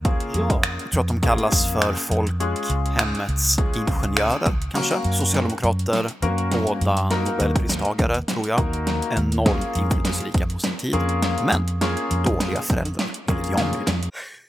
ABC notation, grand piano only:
X:1
M:4/4
L:1/8
Q:1/4=102
K:Bbphr
V:1 name="Grand piano"
[B,DFA]3 z [B,DFA]3 z | [A,DFA]3 z [A,DFA]3 z | [B,DGB]3 z2 [B,DGB]2 z | [B,EGB]3 z2 [B,EGB]2 z |
[B,DFA]3 z2 [B,DFA]2 z | [B,DFA]3 z2 [B,DFA]2 z |]